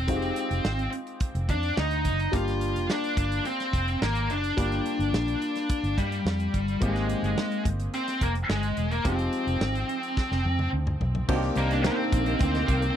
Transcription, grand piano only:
0.07 2.29 G#3 medium
0.07 2.29 C4 medium
0.07 2.29 D#4 medium
0.07 2.30 F4 soft
0.07 0.16 F#4 soft
0.17 2.32 G4 medium
2.32 4.53 G3 medium
2.32 4.53 A#3 soft
2.32 4.53 D4 medium
2.32 4.54 F4 medium
2.32 4.54 G4 medium
4.57 6.77 G3 medium
4.57 6.78 A#3 medium
4.57 6.78 D4 medium
4.57 6.78 F4 soft
4.57 6.78 G4 medium
6.80 9.01 G#3 medium
6.80 9.01 A#3 medium
6.80 9.02 C4 medium
6.80 9.02 D#4 medium
6.80 9.02 G4 medium
9.04 11.24 F3 medium
9.04 11.25 G#3 soft
9.04 11.25 C4 medium
9.04 11.25 D#4 medium
9.04 11.25 G4 medium
11.29 11.79 D#3 medium
11.29 11.79 A#3 medium
11.29 11.79 C4 medium
11.29 11.79 D4 medium
11.29 11.36 F#4 medium
11.36 11.83 G4 loud
11.84 12.84 D#3 medium
11.84 12.85 A#3 medium
11.84 12.85 C4 medium
11.84 12.85 D4 medium
11.84 12.85 A#4 medium

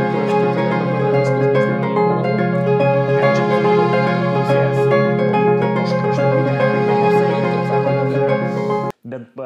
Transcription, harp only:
0.00 0.98 G#4 medium
0.00 0.14 C5 medium
0.00 0.56 C#5 loud
0.00 1.12 F5 medium
0.00 0.27 G#5 medium
0.15 0.70 C5 medium
0.28 2.79 G#5 medium
0.58 1.53 C#5 medium
0.71 1.81 C5 medium
0.99 1.39 G#4 medium
1.14 2.23 F5 medium
1.41 2.65 G#4 medium
1.55 2.37 C#5 medium
1.83 1.99 C5 medium
1.96 3.63 C6 medium
2.24 3.21 F5 medium
2.38 3.49 C#5 medium
2.66 3.08 G#4 medium
2.80 4.47 G#5 medium
3.09 4.33 G#4 medium
3.22 3.91 F5 loud
3.51 4.05 C#5 medium
3.64 5.35 C6 medium
3.93 4.89 F5 loud
4.07 5.17 C#5 loud
4.35 4.75 G#4 medium
4.49 5.32 G#5 loud
4.76 6.03 G#4 medium
4.91 6.17 F5 loud
5.18 5.60 C#5 medium
5.34 7.02 G#5 medium
5.61 6.59 C#5 medium
5.76 6.87 C5 loud
6.04 6.46 G#4 medium
6.18 7.86 F5 medium
6.47 7.71 G#4 medium
6.60 7.30 C#5 loud
6.89 7.43 C5 medium
7.03 8.90 G#5 medium
7.31 8.27 C#5 medium
7.44 8.56 C5 medium
7.73 8.13 G#4 medium
7.87 8.90 F5 medium
8.14 8.90 G#4 medium
8.29 8.90 C#5 medium
8.57 8.72 C5 medium
8.70 8.90 C6 medium

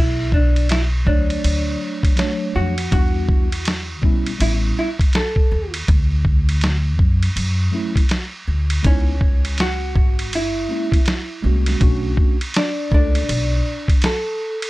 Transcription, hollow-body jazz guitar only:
0.00 0.33 E4 medium
0.34 0.70 D4 medium
0.71 0.81 E4 medium
1.07 2.60 D4 medium
2.56 2.92 F#4 medium
2.93 4.45 F#4 medium
4.42 4.51 E4 medium
4.79 4.89 E4 medium
5.17 5.71 A4 medium
8.87 9.56 C#4 medium
9.61 10.36 F#4 loud
10.35 11.41 E4 medium
12.57 12.93 D4 medium
12.94 14.08 D4 medium
14.06 14.70 A4 medium

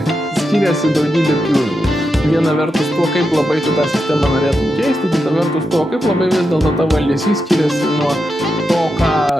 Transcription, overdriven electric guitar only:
0.10 0.37 F5 medium
0.40 0.53 D5 medium
0.55 0.69 F5 medium
0.69 0.83 D5 medium
0.85 0.97 C5 medium
0.99 1.14 A4 medium
1.14 1.26 C5 medium
1.29 1.43 A4 medium
1.45 1.58 G4 medium
1.58 1.85 F4 medium
1.88 2.44 D4 medium
2.77 2.91 A4 loud
2.92 3.05 C5 medium
3.07 3.20 A4 medium
3.21 3.34 A4 loud
3.37 3.53 C5 medium
3.53 3.65 A4 medium
3.66 3.83 A4 loud
3.83 3.96 C5 medium
3.96 4.24 A4 medium
4.26 5.40 A4 loud
7.54 7.69 A4 loud
7.69 7.84 C5 medium
7.84 7.97 A4 medium
8.01 8.12 A4 medium
8.14 8.28 C5 medium
8.30 8.42 A4 medium
8.45 8.58 A4 medium
8.60 8.71 C5 medium
8.74 9.01 A4 medium
9.04 9.29 G4 loud

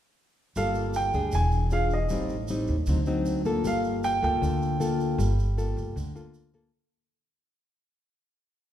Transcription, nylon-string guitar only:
0.57 1.32 G3 soft
0.57 1.11 A#3 soft
0.57 1.11 F4 soft
0.57 1.12 A4 medium
1.14 1.69 D4 medium
1.14 1.69 G#4 medium
1.33 2.09 E3 soft
1.72 1.98 D4 medium
1.72 1.98 F4 medium
1.72 1.98 G#4 medium
2.10 2.86 A2 soft
2.10 2.35 G3 soft
2.10 2.35 C4 soft
2.10 2.36 D#4 medium
2.50 2.76 G3 soft
2.50 2.76 C4 soft
2.50 2.76 D#4 medium
2.88 3.63 D3 medium
2.88 2.99 F#3 medium
2.88 3.00 C4 soft
2.88 3.00 D#4 medium
3.07 3.42 F#3 medium
3.07 3.43 C4 medium
3.07 3.43 D#4 medium
3.45 4.20 A#3 medium
3.45 4.20 F4 medium
3.45 4.20 A4 medium
3.65 4.40 G3 soft
4.23 4.77 A#3 medium
4.23 4.78 F4 medium
4.23 4.78 A4 medium
4.41 5.17 D3 medium
4.80 5.32 A#3 soft
4.80 5.32 F4 medium
4.80 5.32 A4 medium
5.19 5.94 G3 medium
5.57 5.96 A#3 soft
5.57 5.96 F4 medium
5.57 5.96 A4 soft
5.96 6.71 D3 medium
6.15 6.51 A#3 medium
6.15 6.51 F4 medium
6.15 6.51 A4 medium
6.54 6.70 A#3 medium
6.54 6.71 F4 medium
6.54 6.70 A4 medium

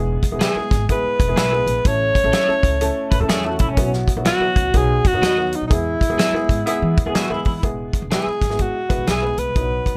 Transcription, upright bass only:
0.00 0.16 E1 loud
0.31 0.38 E1 medium
0.55 muted upright bass stroke soft
0.71 0.85 G#1 medium
1.03 muted upright bass stroke soft
1.20 1.33 E1 medium
1.36 1.60 B1 medium
1.67 1.81 A#1 medium
1.85 2.09 A1 loud
2.24 2.31 A1 medium
2.49 muted upright bass stroke soft
2.63 2.89 C#2 medium
3.11 3.18 A1 medium
3.20 3.27 E2 medium
3.29 3.61 E2 medium
3.60 3.74 C2 medium
3.77 4.01 B1 medium
4.17 4.24 B1 loud
4.40 muted upright bass stroke soft
4.56 4.70 C#2 medium
4.74 4.98 B1 loud
5.04 5.11 F#2 medium
5.13 5.20 F#2 medium
5.22 5.53 D#2 medium
5.61 5.68 B1 medium
5.71 5.94 E2 loud
6.10 6.17 E2 loud
6.33 muted upright bass stroke soft
6.49 6.63 G#2 medium
6.82 6.94 E3 loud
6.97 7.04 E2 loud
7.06 7.13 E2 medium
7.15 muted upright bass stroke soft
7.30 7.42 E2 medium
7.46 7.59 E3 medium
7.63 7.87 E1 medium
8.02 8.09 E1 medium
8.26 muted upright bass stroke soft
8.41 8.67 G#1 medium
8.90 8.97 E1 medium
8.98 9.05 B1 medium
9.07 9.31 B1 medium
9.37 9.52 C2 medium
9.55 9.79 B1 medium

